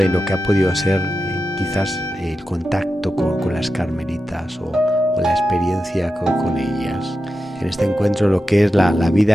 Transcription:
0.02 3.13 G2 soft
0.02 2.11 G5 medium
0.55 2.60 D3 soft
1.07 3.14 F3 soft
1.60 3.14 B3 soft
2.12 2.61 G5 soft
2.65 3.16 D4 soft
2.65 3.14 D5 soft
3.17 3.87 B2 soft
3.17 3.87 D#3 soft
3.17 3.87 F#3 soft
3.17 4.69 F#4 medium
3.17 4.70 C#5 medium
4.74 5.20 D#5 medium
5.24 6.30 G#5 loud
6.26 6.94 C3 medium
6.26 6.95 E3 soft
6.26 6.95 A#3 soft
6.26 7.75 E5 medium
6.26 7.75 G5 loud
7.78 8.86 C5 medium
8.77 9.21 C3 medium
8.77 9.21 E3 soft
8.77 9.21 A#3 medium

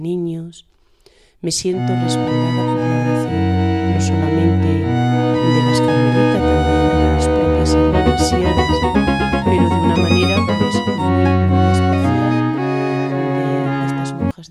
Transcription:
1.74 2.21 B2 soft
1.74 2.29 F#5 soft
2.00 2.52 D#4 soft
2.00 2.53 B4 soft
2.27 2.73 B2 soft
2.27 2.66 B5 soft
2.53 3.04 D#4 soft
2.53 3.04 B4 soft
2.67 2.72 A#5 soft
2.79 3.24 B2 soft
2.79 3.28 G#5 medium
3.04 3.29 D#4 soft
3.04 3.30 B4 soft
3.29 3.76 F#2 soft
3.29 3.55 E4 soft
3.29 3.55 A#4 soft
3.29 4.56 F#5 soft
3.56 4.07 E4 soft
3.56 4.07 A#4 soft
3.82 4.28 F#2 soft
4.08 4.58 E4 soft
4.08 4.59 A#4 soft
4.33 4.79 F#2 soft
4.59 4.85 E4 soft
4.59 4.85 A#4 soft
4.85 5.31 B2 soft
4.85 5.34 F#5 medium
5.11 5.62 D#4 soft
5.11 5.63 B4 soft
5.37 5.83 B2 medium
5.37 5.79 B5 medium
5.63 6.14 D#4 soft
5.63 6.14 B4 soft
5.77 5.90 A#5 medium
5.88 6.34 B2 soft
5.88 6.40 G#5 medium
6.14 6.39 D#4 soft
6.14 6.39 B4 soft
6.39 6.85 D#2 medium
6.39 6.64 D#4 soft
6.39 6.65 B4 soft
6.39 7.65 F#5 medium
6.65 7.15 D#4 soft
6.65 7.15 B4 soft
6.91 7.36 D#2 medium
7.16 7.66 D#4 soft
7.16 7.67 B4 medium
7.42 7.87 D#2 medium
7.67 7.92 D#4 medium
7.67 7.93 B4 soft
7.93 7.99 D#2 medium
7.93 7.98 F#3 medium
7.93 7.99 D#4 medium
7.93 8.40 F#5 medium
8.05 8.11 D#2 soft
8.05 8.11 B3 medium
8.05 8.11 F#4 soft
8.19 8.24 D#2 soft
8.19 8.24 D#4 soft
8.19 8.25 B4 soft
8.31 8.36 D#2 soft
8.31 8.37 B3 soft
8.31 8.37 F#4 soft
8.44 8.49 D#2 medium
8.44 8.49 F#3 medium
8.44 8.50 D#4 medium
8.44 8.84 B5 medium
8.56 8.62 D#2 soft
8.56 8.61 B3 soft
8.56 8.63 F#4 soft
8.68 8.74 D#2 soft
8.68 8.74 D#4 soft
8.68 8.76 B4 soft
8.81 8.87 D#2 soft
8.81 8.87 B3 medium
8.81 8.88 F#4 soft
8.81 8.97 A#5 medium
8.94 8.99 C#2 medium
8.94 9.00 G#3 medium
8.94 9.00 C#4 medium
8.94 9.44 G#5 medium
9.07 9.12 C#2 soft
9.07 9.12 C#4 soft
9.07 9.12 F4 soft
9.19 9.25 C#2 soft
9.19 9.25 F4 medium
9.19 9.25 G#4 soft
9.32 9.37 C#2 soft
9.32 9.38 C#4 soft
9.32 9.38 F4 soft
9.44 9.50 F#2 medium
9.44 9.51 F#3 medium
9.44 9.51 A#3 medium
9.44 9.97 A#5 medium
9.57 9.63 F#2 soft
9.57 9.64 A#3 soft
9.57 9.63 C#4 soft
9.70 9.76 F#2 soft
9.70 9.76 C#4 soft
9.70 9.76 F#4 soft
9.83 9.88 F#2 soft
9.83 9.89 A#3 soft
9.83 9.89 C#4 soft
9.96 10.01 F#2 medium
9.96 10.02 F#3 medium
9.96 10.01 A#3 medium
9.96 10.38 D#6 medium
10.09 10.15 F#2 soft
10.09 10.15 A#3 soft
10.09 10.15 C#4 soft
10.22 10.27 F#2 soft
10.22 10.27 C#4 soft
10.22 10.28 F#4 soft
10.34 10.40 F#2 soft
10.34 10.40 A#3 soft
10.34 10.41 C#4 soft
10.34 10.50 C#6 medium
10.48 10.53 G#2 medium
10.48 10.53 F3 medium
10.48 10.54 G#3 medium
10.48 10.98 B5 medium
10.60 10.66 G#2 soft
10.60 10.66 G#3 soft
10.60 10.67 B3 soft
10.73 10.78 G#2 soft
10.73 10.79 B3 soft
10.73 10.79 F4 soft
10.86 10.92 G#2 soft
10.86 10.92 G#3 soft
10.86 10.92 B3 soft
10.99 12.06 F#2 medium
10.99 11.47 C#4 soft
10.99 11.47 F#4 soft
10.99 11.07 A#5 medium
11.25 11.33 G#5 medium
11.51 12.05 C#4 soft
11.51 12.03 F#4 soft
11.51 11.94 F#5 medium
11.93 12.06 D#5 soft
12.04 12.57 B2 soft
12.04 12.59 D#4 soft
12.04 12.56 G#4 soft
12.04 12.30 F5 soft
12.31 12.39 D#5 soft
12.57 13.97 C#3 soft
12.57 13.11 F#4 soft
12.57 13.11 G#4 soft
12.57 13.13 D#5 soft
13.12 13.67 F#4 soft
13.12 13.65 G#4 soft
13.12 13.66 C#5 soft
13.66 14.00 F4 soft
13.66 13.99 G#4 soft
14.20 14.28 F#2 soft
14.20 14.28 A#3 soft
14.20 14.31 C#4 soft
14.20 14.31 C#5 soft

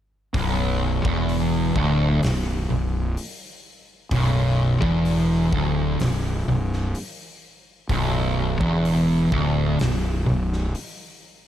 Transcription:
0.34 1.01 B0 medium
0.34 1.03 B1 loud
0.34 kick loud
0.34 open hi-hat medium
1.05 1.72 E1 medium
1.05 1.75 E2 loud
1.05 kick loud
1.29 open hi-hat medium
1.76 2.19 D1 loud
1.76 2.22 D2 loud
1.76 kick loud
2.23 2.67 B0 medium
2.23 2.61 B1 medium
2.23 snare loud
2.23 open hi-hat medium
2.70 3.14 B0 medium
2.70 3.08 B1 medium
3.17 open hi-hat medium
4.11 4.79 B0 loud
4.11 4.81 B1 loud
4.11 kick loud
4.11 open hi-hat medium
4.82 5.49 E1 medium
4.82 5.52 E2 loud
4.82 kick loud
5.05 open hi-hat medium
5.53 5.97 D1 loud
5.53 6.00 D2 loud
5.53 kick loud
6.00 6.45 B0 medium
6.00 6.39 B1 medium
6.00 snare loud
6.00 open hi-hat medium
6.48 6.92 B0 medium
6.48 6.86 B1 medium
6.73 snare soft
6.95 open hi-hat medium
7.89 8.57 B0 loud
7.89 8.60 B1 loud
7.89 kick loud
7.89 open hi-hat medium
8.60 9.28 E1 medium
8.60 9.31 E2 loud
8.60 kick loud
8.85 open hi-hat medium
9.32 9.77 D1 loud
9.32 9.78 D2 loud
9.32 kick loud
9.79 10.25 B0 medium
9.79 10.18 B1 medium
9.79 snare loud
9.79 open hi-hat medium
10.26 10.72 B0 medium
10.26 10.65 B1 medium
10.53 snare soft
10.75 open hi-hat medium

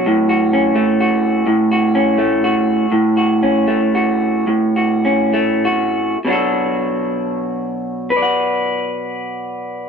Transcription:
0.00 0.75 F#3 soft
0.00 0.29 F#4 medium
0.06 1.46 A2 medium
0.29 1.00 F#4 soft
0.53 1.93 C#4 soft
0.75 2.18 A3 soft
1.00 1.71 F#4 soft
1.47 2.85 A2 medium
1.72 2.44 F#4 soft
1.95 2.85 C#4 soft
2.18 3.67 A3 soft
2.44 3.17 F#4 soft
2.92 4.46 A2 medium
3.17 3.94 F#4 soft
3.43 5.03 C#4 soft
3.67 5.32 A3 soft
3.95 4.75 F#4 soft
4.47 6.15 A2 medium
4.76 5.62 F#4 soft
5.05 6.16 C#4 soft
5.34 6.16 A3 soft
5.65 6.17 F#4 soft
6.25 9.89 B2 soft
6.25 9.89 F#3 soft
6.25 8.10 D4 soft
6.30 8.16 F#4 soft
6.30 8.13 A4 soft
8.10 9.89 B4 soft
8.17 9.89 D5 soft
8.22 9.89 F#5 soft

